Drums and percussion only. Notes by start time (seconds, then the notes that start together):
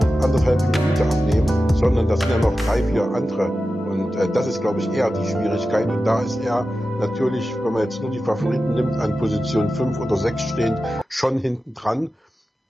0.01 kick, closed hi-hat
0.22 closed hi-hat
0.37 kick, closed hi-hat
0.59 closed hi-hat
0.74 clap, closed hi-hat
0.96 closed hi-hat
1.11 closed hi-hat
1.32 kick, closed hi-hat
1.48 closed hi-hat
1.69 kick, closed hi-hat
1.85 kick
2.21 clap, closed hi-hat
2.42 kick, closed hi-hat
2.58 clap, open hi-hat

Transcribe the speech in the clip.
anderthalbe Minute abnehmen, sondern das sind ja noch drei, vier andere und äh, das ist, glaube ich, eher die Schwierigkeit. Und da ist er natürlich, wenn man jetzt nur die Favoriten nimmt, an Position 5 oder 6 stehend, schon hinten dran.